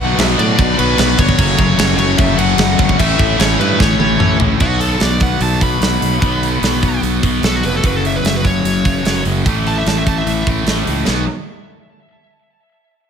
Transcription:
Already playing: fingered electric bass B1, overdriven electric guitar B2 F#3 B3, distorted electric guitar B2 F#3 B3, tonewheel organ B4 F#5 D6
0.00 distorted electric guitar B2 F#3 B3 D4 F#4, lead electric guitar F#5
0.18 fingered electric bass B1, distorted electric guitar B2 F#3 B3 D4 F#4, lead electric guitar E5, snare, crash
0.38 fingered electric bass A2, distorted electric guitar B2 F#3 B3 D4 F#4, lead electric guitar D5, crash
0.58 fingered electric bass B1, overdriven electric guitar B2 F#3 B3, distorted electric guitar B2 F#3 B3 D4 F#4, kick, crash
0.78 fingered electric bass B1, distorted electric guitar B2 F#3 B3 D4 F#4, lead electric guitar B4, crash
0.97 fingered electric bass B1, distorted electric guitar B2 F#3 B3 D4 F#4, lead electric guitar B4, snare, crash
1.18 fingered electric bass G1, distorted electric guitar B2 F#3 B3 D4 F#4, lead electric guitar C#5, kick, crash
1.29 kick
1.37 fingered electric bass F#1, distorted electric guitar F#2 C#3 F#3 A3 C#4 F#4, overdriven electric guitar F#2 C#3 F#3, tonewheel organ A4 F#5 C#6, kick, crash
1.58 fingered electric bass F#1, distorted electric guitar F#3 A3 C#4 F#4, kick, crash
1.77 fingered electric bass F#1, distorted electric guitar F#3 A3 C#4 F#4, snare, crash
1.97 fingered electric bass F#1, distorted electric guitar F#3 A3 C#4 F#4, lead electric guitar C#5, crash
2.18 fingered electric bass F#1, overdriven electric guitar F#2 C#3 F#3, distorted electric guitar F#3 A3 C#4 F#4, lead electric guitar E5, kick, crash
2.38 fingered electric bass F#1, distorted electric guitar F#2 C#3 F#3 A3 C#4 F#4, lead electric guitar F#5, crash
2.58 fingered electric bass F#1, distorted electric guitar F#2 C#3 F#3 A3 C#4 F#4, snare, crash
2.79 fingered electric bass G1, distorted electric guitar F#3 A3 C#4 F#4, kick, crash
2.89 kick
2.98 fingered electric bass A1, distorted electric guitar A2 E3 A3 C#4 E4, overdriven electric guitar A2 E3 A3, tonewheel organ A4 E5, lead electric guitar E5, kick, crash
3.19 fingered electric bass A1, distorted electric guitar A2 E3 A3 C#4 E4, lead electric guitar E5, kick, crash
3.39 fingered electric bass A1, distorted electric guitar A2 E3 A3 C#4 E4, lead electric guitar C#5, snare, crash
3.59 fingered electric bass G2, distorted electric guitar A2 E3 A3 C#4 E4, lead electric guitar B4, crash
3.78 fingered electric bass A1, distorted electric guitar A2 E3 A3 C#4 E4, overdriven electric guitar A2 E3 A3, lead electric guitar C#5, kick, snare
3.99 fingered electric bass A1, distorted electric guitar A2 E3 A3 C#4 E4, high tom
4.18 fingered electric bass A1, distorted electric guitar A2 E3 A3 C#4 E4, mid tom
4.39 fingered electric bass A1, distorted electric guitar A2 E3 A3 C#4 E4, floor tom
4.58 fingered electric bass B1, distorted electric guitar B2 F#3 B3, overdriven electric guitar B2 F#3, lead electric guitar F#4, kick, crash
4.63 overdriven electric guitar B3
4.81 lead electric guitar A4, open hi-hat
5.00 fingered electric bass B1, lead electric guitar D5, snare, open hi-hat
5.19 distorted electric guitar B2 F#3 B3, lead electric guitar F#5, kick, open hi-hat
5.40 fingered electric bass B1, lead electric guitar A5, open hi-hat
5.61 overdriven electric guitar B2 F#3 B3, lead electric guitar B5, kick, open hi-hat
5.81 fingered electric bass B1, overdriven electric guitar B2 F#3 B3, lead electric guitar B5, snare, open hi-hat
6.01 fingered electric bass B1, open hi-hat
6.19 fingered electric bass B1, distorted electric guitar B2 F#3 B3, overdriven electric guitar B2, kick, open hi-hat
6.24 overdriven electric guitar F#3 B3
6.43 open hi-hat
6.62 fingered electric bass B1, snare, open hi-hat
6.80 distorted electric guitar B2 F#3 B3, kick, open hi-hat
7.02 fingered electric bass B1, open hi-hat
7.23 fingered electric bass B1, overdriven electric guitar B2 F#3 B3, kick, open hi-hat
7.43 fingered electric bass B1, overdriven electric guitar B2 F#3 B3, lead electric guitar A4, snare, open hi-hat
7.56 lead electric guitar F#4
7.63 fingered electric bass F1, lead electric guitar B4, open hi-hat
7.77 lead electric guitar A4
7.82 fingered electric bass F#1, distorted electric guitar F#2 C#3 F#3, overdriven electric guitar F#2 C#3, lead electric guitar B4, kick, open hi-hat
7.86 overdriven electric guitar F#3
7.96 lead electric guitar A4
8.05 lead electric guitar E5, open hi-hat
8.16 lead electric guitar B4
8.24 fingered electric bass F#1, lead electric guitar E5, snare, open hi-hat
8.36 lead electric guitar B4
8.43 distorted electric guitar F#2 C#3 F#3, lead electric guitar C#5, kick, open hi-hat
8.64 fingered electric bass F#1, open hi-hat
8.85 overdriven electric guitar F#2 C#3 F#3, kick, open hi-hat
9.03 fingered electric bass F#1, overdriven electric guitar F#2 C#3 F#3, snare, open hi-hat
9.25 fingered electric bass F#1, open hi-hat
9.44 fingered electric bass A1, distorted electric guitar A2 E3 A3, overdriven electric guitar A2 E3 A3, kick, open hi-hat
9.67 lead electric guitar A5, open hi-hat
9.78 lead electric guitar E5
9.86 fingered electric bass A1, lead electric guitar A5, snare, open hi-hat
9.98 lead electric guitar E5
10.05 distorted electric guitar A2 E3 A3, lead electric guitar A5, kick, open hi-hat
10.18 lead electric guitar E5
10.26 fingered electric bass A1, lead electric guitar E5, open hi-hat
10.46 fingered electric bass A1, overdriven electric guitar A2 E3 A3, kick, open hi-hat
10.66 fingered electric bass A1, overdriven electric guitar A2 E3 A3, snare, open hi-hat
10.87 fingered electric bass C#2, open hi-hat
11.05 fingered electric bass B1, distorted electric guitar B2 F#3 B3, overdriven electric guitar B2 F#3 B3, snare, ride bell

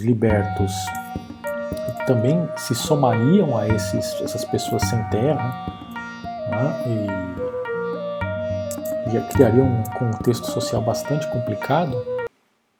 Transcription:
0.30 tanpura F3, bansuri F#5, tabla na, tabla ge
0.59 tabla ge
0.87 tabla na
0.92 tanpura A#3
1.16 tabla ke
1.30 tabla te
1.44 bansuri D5, tabla na
1.54 tanpura A#3
1.72 bansuri D#5, tabla ke
1.94 bansuri F5
2.00 bansuri D#5, tabla na
2.17 tanpura A#2
2.28 tabla te
2.57 tabla na
2.78 tanpura F3
2.85 bansuri B4, tabla ke
3.01 bansuri B4
3.13 bansuri A#4, tabla na
3.40 tanpura A#3, bansuri D5, tabla te
3.70 bansuri D#5, tabla na, tabla ge
3.98 tabla te
4.03 tanpura A#3
4.13 bansuri D5
4.26 bansuri D#5, tabla te
4.40 tabla te
4.47 bansuri F#5
4.54 bansuri F5, tabla ke
4.64 tanpura A#2, tabla te
4.82 bansuri F#5, tabla na, tabla ge
5.11 tabla ge
5.27 tanpura F3
5.39 tabla na
5.68 tabla ke
5.81 tabla te
5.88 tanpura A#3
5.96 tabla na
6.24 bansuri F5, tabla ke
6.39 bansuri D#5
6.50 tanpura A#3, tabla na
6.81 tabla te
7.08 tanpura A#2, tabla na
7.37 bansuri B4, tabla ke
7.52 bansuri B4
7.65 bansuri A#4, tabla na
7.73 tanpura F3
7.93 bansuri D#5, tabla te
8.00 bansuri D5
8.21 bansuri D#5, tabla na, tabla ge
8.36 tanpura A#3
8.50 tabla ge
8.65 bansuri D5
8.78 bansuri D#5, tabla te
8.92 tabla te
8.98 tanpura A#3
9.07 bansuri F#5, tabla ke
9.12 bansuri F5
9.20 tabla te
9.35 bansuri A5, tabla na, tabla ge
9.39 bansuri F#5
9.59 tanpura A#2
9.63 tabla ge
9.92 tabla na
10.21 tanpura F3, tabla ke
10.34 tabla te
10.42 bansuri D#5
10.48 bansuri D5, tabla te
10.63 tabla te
10.76 bansuri F5, tabla ke
10.81 tanpura A#3, bansuri D#5
10.91 tabla te
11.05 bansuri D#5, tabla na
11.33 tabla ke
11.46 tanpura A#3, tabla te
11.62 tabla na
11.90 bansuri B4, tabla ke
12.05 tanpura A#2, bansuri B4
12.19 bansuri A#4 B4, tabla na

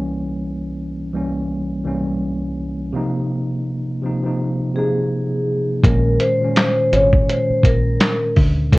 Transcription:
Already playing: tine electric piano C2 E3 G3 A#3 C#4
1.12 tine electric piano C2 E3 G3 A#3
1.16 tine electric piano C#4
1.84 tine electric piano C2 E3 G3 A#3 C#4
2.92 tine electric piano C3 F3 A#3 D#4
4.02 tine electric piano C3 F3 A#3 D#4
4.22 tine electric piano C3 F3 A#3 D#4
4.75 tine electric piano C3 F3 A#3 D#4, vibraphone G#4
5.84 fingered electric bass A#1, tine electric piano A#2 D#3 G#3, vibraphone A#4, kick, closed hi-hat
5.88 tine electric piano C#4
6.20 vibraphone C5, closed hi-hat
6.40 tine electric piano A#2 D#3 G#3 C#4
6.56 vibraphone C5, snare, clap, closed hi-hat
6.92 fingered electric bass G#1, tine electric piano A#2 D#3 G#3 C#4, vibraphone C#5, closed hi-hat
7.13 kick
7.29 vibraphone C5, closed hi-hat
7.50 muted fingered electric bass stroke
7.63 fingered electric bass A#1, vibraphone A#4, kick, closed hi-hat
8.00 snare, clap, closed hi-hat
8.36 fingered electric bass D2, kick, open hi-hat
8.72 fingered electric bass C#2, tine electric piano B2 E3 A3, vibraphone A4, kick, closed hi-hat

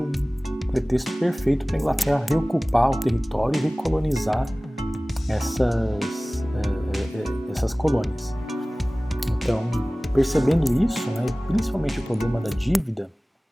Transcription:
0.14 sub bass F#1, kick, closed hi-hat
0.45 marimba A3 C#4 F#4, closed hi-hat
0.62 sub bass E1, kick
0.76 closed hi-hat
1.06 marimba A3 C#4 F#4, finger snap, snare, closed hi-hat
1.38 sub bass F#1, closed hi-hat
1.68 marimba A3 C#4 G#4, kick, closed hi-hat
1.85 sub bass F#1
1.99 finger snap, snare, closed hi-hat
2.30 sub bass E1, marimba A3 C#4 E4, closed hi-hat
2.62 sub bass F#1, kick, closed hi-hat
2.92 marimba A3 C#4 E4, closed hi-hat
3.09 sub bass E1, kick
3.24 closed hi-hat
3.54 marimba A3 C#4 F#4, finger snap, snare, closed hi-hat
3.85 sub bass F#1, kick, closed hi-hat
4.16 marimba A3 C#4 G#4, closed hi-hat
4.33 sub bass F#1, kick, cross-stick
4.47 closed hi-hat, high tom
4.64 mid tom
4.78 sub bass E1, marimba A3 C#4 E4, closed hi-hat, mid tom
4.95 floor tom
5.09 sub bass C#2, analog synth pad C#3 E3 G#3 B3 E4, kick, closed hi-hat, crash
5.40 marimba B3 C#4 E4, closed hi-hat
5.57 sub bass B1, kick
5.71 closed hi-hat
6.02 marimba B3 C#4 F#4, finger snap, snare, closed hi-hat
6.33 sub bass C#2, closed hi-hat
6.63 marimba B3 C#4 F#4, kick, closed hi-hat
6.80 sub bass C#2
6.94 finger snap, snare, closed hi-hat
7.25 sub bass B1, marimba B3 C#4 F#4, closed hi-hat
7.57 sub bass B1, analog synth pad B2 D3 F#3 D4 F#4, kick, closed hi-hat
7.87 marimba B3 D4 F#4, closed hi-hat
8.04 sub bass A1, kick
8.18 closed hi-hat
8.49 marimba B3 D4 F#4, closed hi-hat
8.80 sub bass B1, kick, closed hi-hat
9.11 marimba B3 D4 F#4, kick, closed hi-hat
9.28 sub bass B1, kick
9.41 finger snap, snare, closed hi-hat
9.73 sub bass A1, marimba B3 D4 E4, closed hi-hat
10.04 sub bass F#1, analog synth pad A2 C#3 C#4, kick, closed hi-hat, high bongo
10.34 marimba A3 C#4 F#4, closed hi-hat
10.51 sub bass E1, kick, high bongo
10.66 closed hi-hat
10.96 marimba A3 C#4 F#4, finger snap, snare, closed hi-hat, high bongo
11.28 sub bass F#1, closed hi-hat, high bongo
11.58 marimba A3 C#4 F#4, kick, closed hi-hat, high bongo
11.75 sub bass F#1
11.89 finger snap, snare, closed hi-hat
12.06 high bongo
12.20 sub bass E1, marimba A3 C#4 F#4, closed hi-hat, low bongo
12.51 sub bass F#1, analog synth pad B3, kick, closed hi-hat, high bongo

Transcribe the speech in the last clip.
um pretexto perfeito para a Inglaterra reocupar o território e recolonizar essas, é, é, essas colônias. Então, percebendo isso, né, principalmente o problema da dívida